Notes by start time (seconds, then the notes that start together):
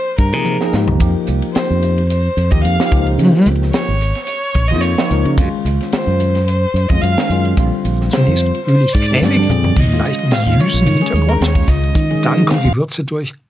Already playing: C5
0.18 G2 A#4, kick, hi-hat pedal, ride
0.33 C3 F3 A#3 D#4 G#4, ride
0.45 hi-hat pedal, high tom
0.61 F3 A#3 D#4 G#4, snare
0.73 G#2 F3 A#3 D#4 G4, snare, hi-hat pedal
0.88 C2, floor tom
1.00 F2 F3 A#3 D#4 G4, kick, hi-hat pedal, ride
1.15 muted fingered electric bass stroke
1.27 C2, hi-hat pedal, ride
1.42 ride
1.53 C5, muted fingered electric bass stroke, snare, hi-hat pedal, ride
1.70 F2
1.82 hi-hat pedal, ride
1.98 ride
2.09 C5, hi-hat pedal, ride
2.37 F2, hi-hat pedal, ride
2.51 D#2 F3 A#3 D#4 G4 D#5, kick
2.64 F2 F5, hi-hat pedal, ride
2.80 F3 A#3 D#4 G4, snare
2.92 C#2 F3 A#3 D#4 G4, kick, hi-hat pedal, ride
3.07 ride
3.18 C#3, hi-hat pedal, ride
3.46 C#2, hi-hat pedal, ride
3.62 snare
3.72 C#5, snare, hi-hat pedal, ride
3.88 G#1
4.01 hi-hat pedal, ride
4.15 snare, ride
4.25 C#5, hi-hat pedal, ride
4.54 A#1, kick, hi-hat pedal, ride
4.68 F2 F3 A#3 D#4 F4 D#5, ride
4.81 C#5, hi-hat pedal, ride
4.97 F3 A#3 D#4 F4, snare
5.11 C#2 F3 A#3 D#4 A#4, hi-hat pedal, ride
5.25 C#3, ride
5.38 F#2 D#3 G#3 C#4 F4, kick, hi-hat pedal, ride
5.53 muted fingered electric bass stroke
5.65 C#2, hi-hat pedal, ride
5.81 snare, ride
5.92 C5, muted fingered electric bass stroke, snare, hi-hat pedal, ride
6.07 F#2
6.20 hi-hat pedal, ride
6.35 snare, ride
6.47 C5, hi-hat pedal, ride
6.74 F#2, hi-hat pedal, ride
6.89 F2 D#3 G#3 C#4 F4 D#5, kick
7.01 F#2 F5, hi-hat pedal, ride
7.17 D#3 G#3 C#4 D#4, snare
7.30 F#2 D#3 G#3 C#4 F4, hi-hat pedal, ride
7.45 ride
7.57 A#1 D3 G3 C4 F4, kick, hi-hat pedal, ride
7.85 A#1, hi-hat pedal, ride
8.01 snare
8.12 C5, snare, hi-hat pedal, ride
8.28 F2
8.40 hi-hat pedal, ride
8.55 ride
8.66 C5, hi-hat pedal, ride
8.93 G#2 D5, kick, hi-hat pedal, ride
9.10 D3 G3 C4 D4, ride
9.22 G2 D5, snare, hi-hat pedal
9.37 D3 G3 C4 D4, high tom
9.49 F2 D3 G3 C4 G#4, hi-hat pedal, mid tom
9.64 floor tom
9.76 D#2 D#5, kick, crash
9.92 D#3 G#3 C#4 F4, ride
10.04 hi-hat pedal
10.19 ride
10.31 F5, snare, hi-hat pedal, ride
10.46 D#2 D#3 G#3 C#4 F4, ride
10.59 C#5, hi-hat pedal
10.74 A#1, ride
10.86 D#3, hi-hat pedal, ride
11.01 D#3 G#3 C#4 G#4, ride
11.13 D#2, hi-hat pedal
11.29 A#4, ride
11.41 D#2 C#5, snare, hi-hat pedal, ride
11.55 D#3 G#3 C#4 F4, kick, ride
11.68 C#2 D#5, kick, hi-hat pedal
11.83 ride
11.95 D#3, kick, hi-hat pedal, ride
12.10 D#3 G#3 C#4 G#4, ride
12.23 hi-hat pedal
12.38 ride
12.50 F5, snare, hi-hat pedal, ride
12.64 D#2 D#3 G#3 C#4 F4, ride